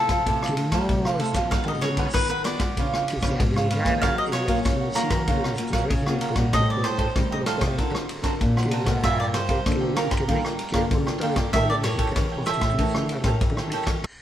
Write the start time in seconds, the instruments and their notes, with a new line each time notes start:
Already playing: nylon-string guitar C3, cavaquinho A4
0.07 nylon-string guitar F3, cavaquinho C5 F5, kick, cross-stick, ride
0.12 cavaquinho A4
0.26 nylon-string guitar C3 F3 A3 E4 G4, cavaquinho E4 A4 C5 F5, kick, ride
0.42 cavaquinho A4 C5 F5, cross-stick
0.56 nylon-string guitar A3 E4 G4, ride
0.70 nylon-string guitar F3 A3 E4 G4, cavaquinho E4 A4 C5 F5, kick, cross-stick, ride
0.89 nylon-string guitar C3, kick, ride
1.05 cavaquinho A4 C5 F5, cross-stick
1.19 nylon-string guitar A3 E4 G4, cavaquinho E4 A4 C5 F5, ride
1.33 nylon-string guitar F3 F#3 B3 D#4, cavaquinho A4 C5 F5, kick, cross-stick, ride
1.51 nylon-string guitar G#2 G#3, cavaquinho D#4 G#4 B4 F5 F#5, kick, cross-stick, ride
1.68 cavaquinho D#5
1.81 nylon-string guitar F#3 B3 D#4, cavaquinho D#4 G#4 B4 C#5 F#5, cross-stick, ride
1.97 cavaquinho D#4 G#4 B4 F#5, kick, ride
2.14 nylon-string guitar D#3 F#3 B3 D#4, cavaquinho B4, kick, cross-stick, ride
2.30 cavaquinho G#4 B4 F#5
2.44 nylon-string guitar F#3 B3 D#4, cavaquinho D#4 G#4 B4 D5 F#5, cross-stick, ride
2.58 nylon-string guitar G#3, cavaquinho B4 F#5, kick, cross-stick, ride
2.62 cavaquinho G#4
2.77 nylon-string guitar C#3 F3 B3 D4, cavaquinho F4 B4 C#5 F5, kick, ride
2.94 cavaquinho B4 F5, cross-stick
3.08 ride
3.21 nylon-string guitar C#3 F3 B3 D4, cavaquinho F4 B4 C#5 F5, kick, cross-stick, ride
3.40 nylon-string guitar G#2, kick, ride
3.56 cavaquinho B4 C#5 F5, cross-stick
3.70 nylon-string guitar F3 B3 D4, cavaquinho F4 B4 C#5 F5, ride
3.84 nylon-string guitar C#3 A#3 F4 G#4, cavaquinho B4 C#5 F5, kick, cross-stick, ride
4.02 nylon-string guitar F#3, cavaquinho A#4 C#5 F5 F#5, kick, cross-stick, ride
4.18 cavaquinho D#5
4.32 cavaquinho F4 A#4 C#5 F#5, cross-stick, ride
4.47 nylon-string guitar A#3 F4 G#4, cavaquinho F4 A#4 C#5 F#5, kick, ride
4.65 nylon-string guitar C#3, kick, cross-stick, ride
4.81 cavaquinho A#4 C#5 F#5
4.95 nylon-string guitar A#3 F4 G#4, cavaquinho F4 A#4 C#5 F#5, cross-stick, ride
5.09 nylon-string guitar F#3, cavaquinho A#4 C#5 F#5, kick, cross-stick, ride
5.28 nylon-string guitar C#3 F#3 A#3 F4 G#4, cavaquinho F4 A#4 C#5 F#5, kick, ride
5.43 cavaquinho A#4 C#5 F#5, cross-stick
5.58 nylon-string guitar A#3 F4 G#4, ride
5.71 nylon-string guitar F#3, cavaquinho F4 A#4 C#5 F#5, kick, cross-stick, ride
5.90 nylon-string guitar C#3, kick, ride
6.06 nylon-string guitar A#3 F4 G#4, cavaquinho A#4 C#5 F#5, cross-stick
6.20 cavaquinho F4 A#4 C#5 F#5, ride
6.34 nylon-string guitar A#2 G3 C4 D#4, cavaquinho A#4 C#5 F#5, kick, cross-stick, ride
6.53 nylon-string guitar A2, cavaquinho A4 C5 D#5 G5, kick, cross-stick, ride
6.70 cavaquinho D5
6.82 cavaquinho A4 C5 D#5 G5, cross-stick, ride
6.98 cavaquinho A4 C5 D#5 G5, kick, ride
7.16 nylon-string guitar A2 D#3 G3 C4 D#4, kick, cross-stick, ride
7.31 cavaquinho C5 D#5 G5
7.46 cavaquinho A4 C5 D#5 F5 G5, cross-stick, ride
7.59 nylon-string guitar C3, cavaquinho C5 D#5 G5, kick, cross-stick, ride
7.78 nylon-string guitar D3 C4 F#4 A#4, cavaquinho D4 A#4 C5 F#5, kick, ride
7.95 cavaquinho A#4 C5, cross-stick
8.09 ride
8.22 nylon-string guitar D3 C4 F#4 A#4, cavaquinho D4 A#4 C5 F#5, kick, cross-stick, ride
8.41 nylon-string guitar A#2 D3, kick, ride
8.57 cavaquinho A#4 C5 F#5, cross-stick
8.71 nylon-string guitar C4 F#4 A#4, cavaquinho D4 A#4 C5 F#5, ride
8.85 nylon-string guitar G#2 A#3 F4 A4, cavaquinho A#4 C5 F#5, kick, cross-stick, ride
9.03 nylon-string guitar G2 G3, cavaquinho F4 A#4 D5 E5 G5, kick, cross-stick, ride
9.20 cavaquinho D5
9.33 cavaquinho F4 A#4 C5 D5 G5, cross-stick, ride
9.48 cavaquinho F4 A#4 D5 G5, kick, ride
9.66 nylon-string guitar D3 A#3 F4 A4, kick, cross-stick, ride
9.81 cavaquinho A#4 D5 G5
9.95 cavaquinho F4 A#4 D5 G5, cross-stick, ride
10.10 nylon-string guitar G2, cavaquinho A#4 D5 G5, kick, cross-stick, ride
10.28 nylon-string guitar D3 G3 A#3 F4 A4, cavaquinho F4 A#4 D5 G5, kick, ride
10.44 cavaquinho A#4 D5 G5, cross-stick
10.59 ride
10.72 nylon-string guitar G2 A#3 F4 A4, cavaquinho F4 A#4 D5 G5, kick, cross-stick, ride
10.91 nylon-string guitar D3, kick, ride
11.06 cavaquinho A#4 D5 G5, cross-stick
11.21 nylon-string guitar A#3 F4 A4, cavaquinho F4 A#4 D5 G5, ride
11.34 nylon-string guitar G2, cavaquinho D5 G5, kick, cross-stick, ride
11.39 cavaquinho A#4
11.53 nylon-string guitar A2 A3 C#4 G4 A#4, cavaquinho G4 A4 C#5 E5 G5, kick, cross-stick, ride
11.70 cavaquinho D5
11.83 nylon-string guitar C#4 G4 A#4, cavaquinho G4 A4 C#5 G5, cross-stick, ride
11.98 cavaquinho G4 A4 C#5 G5, kick, ride
12.16 nylon-string guitar E3 C#4 G4 A#4, kick, cross-stick, ride
12.32 cavaquinho A4 C#5 G5
12.46 cavaquinho G4 A4 C#5 E5 G5, cross-stick, ride
12.60 nylon-string guitar A2, cavaquinho A4 C#5 G5, kick, cross-stick, ride
12.78 nylon-string guitar E3 A3 C#4 G4 A#4, cavaquinho G4 A4 C#5 G5, kick, ride
12.94 cavaquinho A4 C#5 G5, cross-stick
13.09 ride
13.22 nylon-string guitar A2 C#4 G4 A#4, cavaquinho G4 A4 C#5 G5, kick, cross-stick, ride
13.41 nylon-string guitar E3, kick, ride
13.57 cavaquinho A4 C#5 G5, cross-stick
13.71 nylon-string guitar C#4 G4 A#4, cavaquinho G4 A4 C#5 G5, ride
13.85 nylon-string guitar E3, cavaquinho A4 C#5 G5, kick, cross-stick, ride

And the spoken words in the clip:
que no estuvo por demás que se agregara en la definición de nuestro régimen político en el artículo 40 que la eh, que, que, me- que es voluntad del pueblo mexicano constituirse en una república